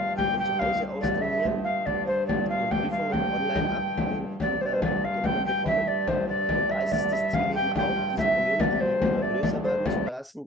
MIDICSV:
0, 0, Header, 1, 5, 480
1, 0, Start_track
1, 0, Tempo, 420463
1, 693, Time_signature, 6, 3, 24, 8
1, 11518, End_track
2, 0, Start_track
2, 0, Title_t, "Recorder"
2, 0, Program_c, 0, 74
2, 0, Note_on_c, 0, 77, 92
2, 180, Note_off_c, 0, 77, 0
2, 187, Note_on_c, 0, 79, 91
2, 422, Note_off_c, 0, 79, 0
2, 440, Note_on_c, 0, 79, 100
2, 672, Note_on_c, 0, 77, 105
2, 689, Note_off_c, 0, 79, 0
2, 923, Note_off_c, 0, 77, 0
2, 1148, Note_on_c, 0, 74, 87
2, 1382, Note_on_c, 0, 76, 95
2, 1399, Note_off_c, 0, 74, 0
2, 1651, Note_off_c, 0, 76, 0
2, 1871, Note_on_c, 0, 77, 87
2, 2118, Note_on_c, 0, 74, 90
2, 2135, Note_off_c, 0, 77, 0
2, 2347, Note_off_c, 0, 74, 0
2, 2354, Note_on_c, 0, 72, 84
2, 2578, Note_off_c, 0, 72, 0
2, 2585, Note_on_c, 0, 74, 81
2, 2822, Note_off_c, 0, 74, 0
2, 2844, Note_on_c, 0, 77, 88
2, 3093, Note_on_c, 0, 79, 88
2, 3111, Note_off_c, 0, 77, 0
2, 3315, Note_off_c, 0, 79, 0
2, 3322, Note_on_c, 0, 77, 84
2, 3562, Note_on_c, 0, 79, 95
2, 3579, Note_off_c, 0, 77, 0
2, 4770, Note_off_c, 0, 79, 0
2, 5038, Note_on_c, 0, 74, 95
2, 5262, Note_on_c, 0, 72, 83
2, 5279, Note_off_c, 0, 74, 0
2, 5314, Note_on_c, 0, 74, 72
2, 5331, Note_off_c, 0, 72, 0
2, 5403, Note_on_c, 0, 72, 90
2, 5420, Note_off_c, 0, 74, 0
2, 5510, Note_off_c, 0, 72, 0
2, 5515, Note_on_c, 0, 74, 90
2, 5755, Note_on_c, 0, 77, 101
2, 5773, Note_off_c, 0, 74, 0
2, 5997, Note_on_c, 0, 79, 104
2, 6014, Note_off_c, 0, 77, 0
2, 6220, Note_off_c, 0, 79, 0
2, 6227, Note_on_c, 0, 79, 104
2, 6446, Note_off_c, 0, 79, 0
2, 6467, Note_on_c, 0, 76, 112
2, 6707, Note_on_c, 0, 74, 101
2, 6725, Note_off_c, 0, 76, 0
2, 6937, Note_on_c, 0, 72, 89
2, 6954, Note_off_c, 0, 74, 0
2, 7165, Note_off_c, 0, 72, 0
2, 7172, Note_on_c, 0, 74, 96
2, 7658, Note_on_c, 0, 76, 95
2, 7676, Note_off_c, 0, 74, 0
2, 7895, Note_on_c, 0, 74, 108
2, 7913, Note_off_c, 0, 76, 0
2, 8131, Note_on_c, 0, 76, 96
2, 8148, Note_off_c, 0, 74, 0
2, 8381, Note_on_c, 0, 77, 96
2, 8398, Note_off_c, 0, 76, 0
2, 8607, Note_off_c, 0, 77, 0
2, 8613, Note_on_c, 0, 79, 116
2, 8838, Note_off_c, 0, 79, 0
2, 8861, Note_on_c, 0, 79, 107
2, 9305, Note_off_c, 0, 79, 0
2, 9338, Note_on_c, 0, 76, 106
2, 9822, Note_on_c, 0, 74, 89
2, 9839, Note_off_c, 0, 76, 0
2, 10050, Note_on_c, 0, 72, 91
2, 10068, Note_off_c, 0, 74, 0
2, 10523, Note_on_c, 0, 74, 83
2, 10540, Note_off_c, 0, 72, 0
2, 10749, Note_off_c, 0, 74, 0
2, 10756, Note_on_c, 0, 74, 88
2, 10825, Note_off_c, 0, 74, 0
2, 11003, Note_on_c, 0, 72, 79
2, 11262, Note_on_c, 0, 74, 79
2, 11280, Note_off_c, 0, 72, 0
2, 11507, Note_off_c, 0, 74, 0
2, 11518, End_track
3, 0, Start_track
3, 0, Title_t, "Lute"
3, 0, Program_c, 1, 24
3, 0, Note_on_c, 1, 65, 82
3, 212, Note_on_c, 1, 67, 86
3, 222, Note_off_c, 1, 65, 0
3, 435, Note_off_c, 1, 67, 0
3, 448, Note_on_c, 1, 67, 84
3, 680, Note_on_c, 1, 65, 75
3, 698, Note_off_c, 1, 67, 0
3, 910, Note_off_c, 1, 65, 0
3, 1174, Note_on_c, 1, 62, 66
3, 1412, Note_off_c, 1, 62, 0
3, 1417, Note_on_c, 1, 64, 76
3, 1892, Note_off_c, 1, 64, 0
3, 1896, Note_on_c, 1, 65, 76
3, 2122, Note_off_c, 1, 65, 0
3, 2127, Note_on_c, 1, 62, 76
3, 2602, Note_off_c, 1, 62, 0
3, 2615, Note_on_c, 1, 62, 72
3, 2856, Note_off_c, 1, 62, 0
3, 2860, Note_on_c, 1, 65, 80
3, 3090, Note_on_c, 1, 67, 82
3, 3105, Note_off_c, 1, 65, 0
3, 3329, Note_on_c, 1, 65, 75
3, 3340, Note_off_c, 1, 67, 0
3, 3499, Note_off_c, 1, 65, 0
3, 3502, Note_on_c, 1, 69, 55
3, 3574, Note_off_c, 1, 69, 0
3, 3579, Note_on_c, 1, 67, 77
3, 4732, Note_off_c, 1, 67, 0
3, 5026, Note_on_c, 1, 62, 78
3, 5269, Note_off_c, 1, 62, 0
3, 5279, Note_on_c, 1, 60, 76
3, 5374, Note_off_c, 1, 60, 0
3, 5387, Note_on_c, 1, 60, 67
3, 5494, Note_off_c, 1, 60, 0
3, 5507, Note_on_c, 1, 62, 68
3, 5749, Note_off_c, 1, 62, 0
3, 5759, Note_on_c, 1, 65, 82
3, 6459, Note_off_c, 1, 65, 0
3, 6463, Note_on_c, 1, 64, 89
3, 6701, Note_off_c, 1, 64, 0
3, 6706, Note_on_c, 1, 62, 74
3, 6925, Note_off_c, 1, 62, 0
3, 6939, Note_on_c, 1, 60, 81
3, 7180, Note_on_c, 1, 62, 78
3, 7185, Note_off_c, 1, 60, 0
3, 7658, Note_off_c, 1, 62, 0
3, 7662, Note_on_c, 1, 64, 86
3, 7888, Note_off_c, 1, 64, 0
3, 7893, Note_on_c, 1, 62, 84
3, 8133, Note_off_c, 1, 62, 0
3, 8137, Note_on_c, 1, 64, 88
3, 8369, Note_off_c, 1, 64, 0
3, 8373, Note_on_c, 1, 65, 83
3, 8603, Note_on_c, 1, 67, 97
3, 8622, Note_off_c, 1, 65, 0
3, 8833, Note_off_c, 1, 67, 0
3, 8846, Note_on_c, 1, 67, 89
3, 9086, Note_on_c, 1, 65, 94
3, 9099, Note_off_c, 1, 67, 0
3, 9325, Note_off_c, 1, 65, 0
3, 9329, Note_on_c, 1, 64, 84
3, 9808, Note_off_c, 1, 64, 0
3, 9812, Note_on_c, 1, 62, 79
3, 10057, Note_on_c, 1, 60, 73
3, 10061, Note_off_c, 1, 62, 0
3, 10482, Note_on_c, 1, 64, 57
3, 10488, Note_off_c, 1, 60, 0
3, 10539, Note_off_c, 1, 64, 0
3, 10552, Note_on_c, 1, 62, 81
3, 10770, Note_off_c, 1, 62, 0
3, 10783, Note_on_c, 1, 62, 85
3, 10833, Note_off_c, 1, 62, 0
3, 10846, Note_on_c, 1, 62, 63
3, 10883, Note_off_c, 1, 62, 0
3, 10896, Note_on_c, 1, 62, 85
3, 10935, Note_off_c, 1, 62, 0
3, 10948, Note_on_c, 1, 62, 57
3, 11017, Note_on_c, 1, 60, 79
3, 11021, Note_off_c, 1, 62, 0
3, 11510, Note_off_c, 1, 60, 0
3, 11518, End_track
4, 0, Start_track
4, 0, Title_t, "Hurdy-gurdy"
4, 0, Program_c, 2, 110
4, 0, Note_on_c, 2, 43, 68
4, 5015, Note_off_c, 2, 43, 0
4, 5015, Note_on_c, 2, 43, 76
4, 10778, Note_off_c, 2, 43, 0
4, 10778, Note_on_c, 2, 43, 83
4, 11518, Note_off_c, 2, 43, 0
4, 11518, End_track
5, 0, Start_track
5, 0, Title_t, "Frame drum"
5, 212, Note_on_c, 9, 64, 82
5, 326, Note_off_c, 9, 64, 0
5, 700, Note_on_c, 9, 64, 80
5, 815, Note_off_c, 9, 64, 0
5, 1178, Note_on_c, 9, 64, 92
5, 1292, Note_off_c, 9, 64, 0
5, 1657, Note_on_c, 9, 64, 77
5, 1771, Note_off_c, 9, 64, 0
5, 2130, Note_on_c, 9, 64, 73
5, 2244, Note_off_c, 9, 64, 0
5, 2617, Note_on_c, 9, 64, 92
5, 2731, Note_off_c, 9, 64, 0
5, 3097, Note_on_c, 9, 64, 88
5, 3211, Note_off_c, 9, 64, 0
5, 3578, Note_on_c, 9, 64, 87
5, 3692, Note_off_c, 9, 64, 0
5, 4059, Note_on_c, 9, 64, 100
5, 4173, Note_off_c, 9, 64, 0
5, 4537, Note_on_c, 9, 64, 90
5, 4651, Note_off_c, 9, 64, 0
5, 5022, Note_on_c, 9, 64, 86
5, 5137, Note_off_c, 9, 64, 0
5, 5503, Note_on_c, 9, 64, 101
5, 5617, Note_off_c, 9, 64, 0
5, 5978, Note_on_c, 9, 64, 89
5, 6092, Note_off_c, 9, 64, 0
5, 6458, Note_on_c, 9, 64, 78
5, 6572, Note_off_c, 9, 64, 0
5, 6935, Note_on_c, 9, 64, 93
5, 7049, Note_off_c, 9, 64, 0
5, 7407, Note_on_c, 9, 64, 92
5, 7522, Note_off_c, 9, 64, 0
5, 7897, Note_on_c, 9, 64, 78
5, 8011, Note_off_c, 9, 64, 0
5, 8371, Note_on_c, 9, 64, 96
5, 8485, Note_off_c, 9, 64, 0
5, 8853, Note_on_c, 9, 64, 96
5, 8967, Note_off_c, 9, 64, 0
5, 9333, Note_on_c, 9, 64, 90
5, 9447, Note_off_c, 9, 64, 0
5, 9813, Note_on_c, 9, 64, 103
5, 9927, Note_off_c, 9, 64, 0
5, 10054, Note_on_c, 9, 64, 27
5, 10168, Note_off_c, 9, 64, 0
5, 10294, Note_on_c, 9, 64, 103
5, 10408, Note_off_c, 9, 64, 0
5, 10532, Note_on_c, 9, 64, 31
5, 10646, Note_off_c, 9, 64, 0
5, 10766, Note_on_c, 9, 64, 93
5, 10880, Note_off_c, 9, 64, 0
5, 11251, Note_on_c, 9, 64, 110
5, 11365, Note_off_c, 9, 64, 0
5, 11518, End_track
0, 0, End_of_file